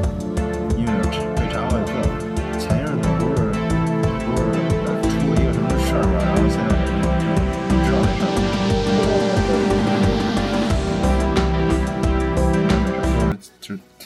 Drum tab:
CC |--------------------------------|--------------------------------|--------------------------------|--------------------------------|
HH |x-x-x-x-x-x-x-x-x-x-x-x-x-x-x-x-|x-x-x-x-x-x-x-x-x-x-x-x-x-x-x-x-|x-x-x-x-x-x-x-x-x-x-x-x-x-x-x-x-|x-x-x-x-x-x-x-x-x-x-x-x-x-x-x-x-|
SD |--------------------------------|--------------------------------|--------------------------------|--------------------------------|
T2 |o-------o-------o-------o-------|o-------o-------o-------o-------|o---o---o---o---o---o---o---o---|o-o-o-o-o-o-o-o-oooooooooooooooo|
BD |o-------o-------o-------o-------|o-------o-------o-------o-------|o-------o-------o-------o-------|o-------o-------o-------o-------|

CC |x-------------------------------|
HH |x---o-x-x---o-x-x-x-o-x-x-x-o-x-|
SD |--------o---o-----------o-------|
T2 |--------------------------------|
BD |o-----------o---o---------------|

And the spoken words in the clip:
因为查被查好几次了。前些日子不是不是那个出了一个什么事儿嘛，然后现在等于就是你知道那事儿吗？不太清楚。就是应该没事儿，就是就是